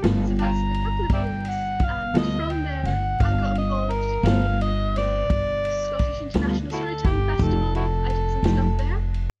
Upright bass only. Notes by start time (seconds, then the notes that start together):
0.03 G1
1.10 G1
2.14 D2
2.83 G1
3.20 G1
4.23 G1
5.30 G1
6.34 D2
7.05 G1
7.39 F1
8.43 F1